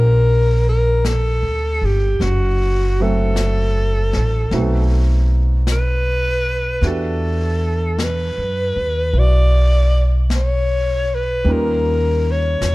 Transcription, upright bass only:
0, 0, Header, 1, 2, 480
1, 0, Start_track
1, 0, Tempo, 1156069
1, 913, Time_signature, 4, 2, 24, 8
1, 5293, End_track
2, 0, Start_track
2, 0, Title_t, "Upright bass"
2, 0, Program_c, 0, 32
2, 0, Note_on_c, 0, 34, 68
2, 577, Note_off_c, 0, 34, 0
2, 591, Note_on_c, 0, 38, 49
2, 741, Note_off_c, 0, 38, 0
2, 754, Note_on_c, 0, 31, 57
2, 902, Note_off_c, 0, 31, 0
2, 913, Note_on_c, 0, 30, 66
2, 1705, Note_off_c, 0, 30, 0
2, 1723, Note_on_c, 0, 33, 51
2, 1864, Note_off_c, 0, 33, 0
2, 1873, Note_on_c, 0, 35, 67
2, 2818, Note_off_c, 0, 35, 0
2, 2829, Note_on_c, 0, 40, 67
2, 3457, Note_off_c, 0, 40, 0
2, 3479, Note_on_c, 0, 42, 49
2, 3627, Note_off_c, 0, 42, 0
2, 3637, Note_on_c, 0, 39, 51
2, 3787, Note_off_c, 0, 39, 0
2, 3792, Note_on_c, 0, 35, 68
2, 4739, Note_off_c, 0, 35, 0
2, 4753, Note_on_c, 0, 39, 71
2, 5218, Note_off_c, 0, 39, 0
2, 5235, Note_on_c, 0, 40, 63
2, 5293, Note_off_c, 0, 40, 0
2, 5293, End_track
0, 0, End_of_file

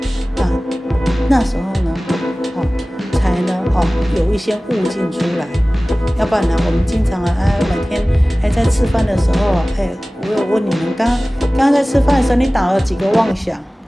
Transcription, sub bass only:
0, 0, Header, 1, 2, 480
1, 0, Start_track
1, 0, Key_signature, 0, "minor"
1, 0, Tempo, 689655
1, 261, Time_signature, 4, 2, 24, 8
1, 9267, End_track
2, 0, Start_track
2, 0, Title_t, "Sub bass"
2, 0, Program_c, 0, 38
2, 28, Note_on_c, 0, 28, 90
2, 239, Note_off_c, 0, 28, 0
2, 266, Note_on_c, 0, 33, 98
2, 380, Note_off_c, 0, 33, 0
2, 634, Note_on_c, 0, 33, 97
2, 961, Note_off_c, 0, 33, 0
2, 983, Note_on_c, 0, 28, 82
2, 1098, Note_off_c, 0, 28, 0
2, 2182, Note_on_c, 0, 33, 100
2, 2298, Note_off_c, 0, 33, 0
2, 2554, Note_on_c, 0, 33, 103
2, 2881, Note_off_c, 0, 33, 0
2, 2908, Note_on_c, 0, 33, 82
2, 3021, Note_off_c, 0, 33, 0
2, 3861, Note_on_c, 0, 33, 86
2, 4075, Note_off_c, 0, 33, 0
2, 4104, Note_on_c, 0, 33, 96
2, 4219, Note_off_c, 0, 33, 0
2, 4474, Note_on_c, 0, 33, 90
2, 4801, Note_off_c, 0, 33, 0
2, 4827, Note_on_c, 0, 33, 84
2, 4940, Note_off_c, 0, 33, 0
2, 5547, Note_on_c, 0, 28, 104
2, 5660, Note_off_c, 0, 28, 0
2, 5672, Note_on_c, 0, 38, 91
2, 5768, Note_off_c, 0, 38, 0
2, 5782, Note_on_c, 0, 33, 88
2, 5996, Note_off_c, 0, 33, 0
2, 6019, Note_on_c, 0, 33, 96
2, 6136, Note_off_c, 0, 33, 0
2, 6392, Note_on_c, 0, 33, 90
2, 6720, Note_off_c, 0, 33, 0
2, 6743, Note_on_c, 0, 28, 79
2, 6858, Note_off_c, 0, 28, 0
2, 7701, Note_on_c, 0, 28, 83
2, 7915, Note_off_c, 0, 28, 0
2, 7944, Note_on_c, 0, 33, 93
2, 8058, Note_off_c, 0, 33, 0
2, 8314, Note_on_c, 0, 33, 96
2, 8641, Note_off_c, 0, 33, 0
2, 8666, Note_on_c, 0, 28, 81
2, 8780, Note_off_c, 0, 28, 0
2, 9267, End_track
0, 0, End_of_file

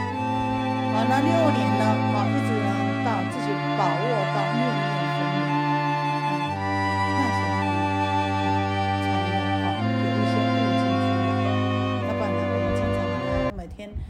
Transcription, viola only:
0, 0, Header, 1, 2, 480
1, 0, Start_track
1, 0, Tempo, 1067616
1, 71, Time_signature, 3, 2, 24, 8
1, 3911, Tempo, 1092896
1, 4871, Tempo, 1136364
1, 5351, Tempo, 1202405
1, 5941, End_track
2, 0, Start_track
2, 0, Title_t, "Viola"
2, 0, Program_c, 0, 41
2, 0, Note_on_c, 0, 59, 34
2, 52, Note_off_c, 0, 59, 0
2, 69, Note_on_c, 0, 60, 41
2, 1016, Note_on_c, 0, 61, 41
2, 1023, Note_off_c, 0, 60, 0
2, 1507, Note_off_c, 0, 61, 0
2, 1512, Note_on_c, 0, 62, 41
2, 2935, Note_off_c, 0, 62, 0
2, 2957, Note_on_c, 0, 62, 44
2, 4396, Note_on_c, 0, 60, 45
2, 4402, Note_off_c, 0, 62, 0
2, 5353, Note_off_c, 0, 60, 0
2, 5356, Note_on_c, 0, 59, 37
2, 5831, Note_on_c, 0, 60, 38
2, 5837, Note_off_c, 0, 59, 0
2, 5941, Note_off_c, 0, 60, 0
2, 5941, End_track
0, 0, End_of_file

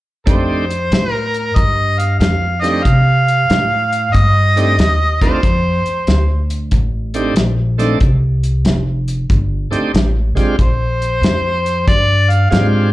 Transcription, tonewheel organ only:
0, 0, Header, 1, 2, 480
1, 0, Start_track
1, 0, Tempo, 645161
1, 199, Time_signature, 4, 2, 24, 8
1, 9616, End_track
2, 0, Start_track
2, 0, Title_t, "Tonewheel organ"
2, 0, Program_c, 0, 16
2, 191, Note_on_c, 0, 57, 60
2, 194, Note_on_c, 0, 60, 55
2, 196, Note_on_c, 0, 62, 58
2, 200, Note_on_c, 0, 63, 51
2, 202, Note_on_c, 0, 67, 67
2, 482, Note_off_c, 0, 57, 0
2, 483, Note_off_c, 0, 60, 0
2, 484, Note_off_c, 0, 62, 0
2, 486, Note_off_c, 0, 63, 0
2, 487, Note_off_c, 0, 67, 0
2, 1948, Note_on_c, 0, 57, 67
2, 1951, Note_on_c, 0, 60, 52
2, 1954, Note_on_c, 0, 62, 55
2, 1956, Note_on_c, 0, 63, 63
2, 1961, Note_on_c, 0, 67, 69
2, 2099, Note_off_c, 0, 57, 0
2, 2101, Note_off_c, 0, 60, 0
2, 2103, Note_off_c, 0, 62, 0
2, 2104, Note_off_c, 0, 63, 0
2, 2106, Note_off_c, 0, 67, 0
2, 3393, Note_on_c, 0, 57, 63
2, 3397, Note_on_c, 0, 60, 65
2, 3399, Note_on_c, 0, 62, 56
2, 3404, Note_on_c, 0, 63, 63
2, 3407, Note_on_c, 0, 67, 71
2, 3543, Note_off_c, 0, 57, 0
2, 3544, Note_off_c, 0, 60, 0
2, 3546, Note_off_c, 0, 62, 0
2, 3548, Note_off_c, 0, 63, 0
2, 3550, Note_off_c, 0, 67, 0
2, 3877, Note_on_c, 0, 57, 74
2, 3878, Note_on_c, 0, 60, 71
2, 3882, Note_on_c, 0, 63, 70
2, 3883, Note_on_c, 0, 62, 65
2, 3891, Note_on_c, 0, 65, 78
2, 4025, Note_off_c, 0, 57, 0
2, 4025, Note_off_c, 0, 60, 0
2, 4027, Note_off_c, 0, 63, 0
2, 4028, Note_off_c, 0, 62, 0
2, 4032, Note_off_c, 0, 65, 0
2, 5313, Note_on_c, 0, 57, 68
2, 5317, Note_on_c, 0, 60, 64
2, 5319, Note_on_c, 0, 62, 61
2, 5324, Note_on_c, 0, 63, 61
2, 5325, Note_on_c, 0, 67, 77
2, 5463, Note_off_c, 0, 57, 0
2, 5464, Note_off_c, 0, 60, 0
2, 5466, Note_off_c, 0, 62, 0
2, 5468, Note_off_c, 0, 63, 0
2, 5469, Note_off_c, 0, 67, 0
2, 5790, Note_on_c, 0, 57, 70
2, 5794, Note_on_c, 0, 60, 75
2, 5797, Note_on_c, 0, 62, 71
2, 5798, Note_on_c, 0, 63, 74
2, 5801, Note_on_c, 0, 69, 83
2, 5941, Note_off_c, 0, 57, 0
2, 5943, Note_off_c, 0, 60, 0
2, 5944, Note_off_c, 0, 62, 0
2, 5945, Note_off_c, 0, 63, 0
2, 5946, Note_off_c, 0, 69, 0
2, 7222, Note_on_c, 0, 57, 59
2, 7226, Note_on_c, 0, 60, 54
2, 7227, Note_on_c, 0, 62, 61
2, 7229, Note_on_c, 0, 63, 62
2, 7235, Note_on_c, 0, 67, 70
2, 7376, Note_off_c, 0, 57, 0
2, 7378, Note_off_c, 0, 60, 0
2, 7378, Note_off_c, 0, 62, 0
2, 7379, Note_off_c, 0, 63, 0
2, 7382, Note_off_c, 0, 67, 0
2, 7701, Note_on_c, 0, 56, 64
2, 7707, Note_on_c, 0, 60, 59
2, 7708, Note_on_c, 0, 62, 58
2, 7711, Note_on_c, 0, 65, 60
2, 7712, Note_on_c, 0, 67, 67
2, 7855, Note_off_c, 0, 56, 0
2, 7858, Note_off_c, 0, 60, 0
2, 7858, Note_off_c, 0, 62, 0
2, 7859, Note_off_c, 0, 65, 0
2, 7860, Note_off_c, 0, 67, 0
2, 9304, Note_on_c, 0, 56, 57
2, 9308, Note_on_c, 0, 60, 55
2, 9311, Note_on_c, 0, 62, 60
2, 9313, Note_on_c, 0, 65, 53
2, 9319, Note_on_c, 0, 67, 63
2, 9596, Note_off_c, 0, 56, 0
2, 9598, Note_off_c, 0, 60, 0
2, 9599, Note_off_c, 0, 62, 0
2, 9600, Note_off_c, 0, 65, 0
2, 9603, Note_off_c, 0, 67, 0
2, 9616, End_track
0, 0, End_of_file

